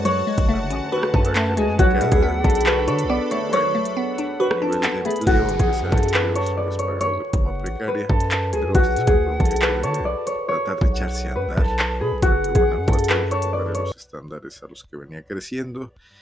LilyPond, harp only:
\new Staff \with { instrumentName = "Harp" } { \time 4/4 \key fis \minor \tempo 4 = 138 cis''2 b'8 a'4 gis'8 | fis'8. gis'16 r8 a'8 b'8 cis''8 d''8 cis''8 | cis''2 b'8 a'4 gis'8 | fis'8. gis'16 r8 a'8 b'8 cis''8 d''8 cis''8 |
cis''2 b'8 a'4 gis'8 | fis'8. gis'16 r8 a'8 b'8 cis''8 d''8 cis''8 | cis''2 b'8 a'4 gis'8 | fis'8. gis'16 r8 a'8 b'8 cis''8 d''8 cis''8 | }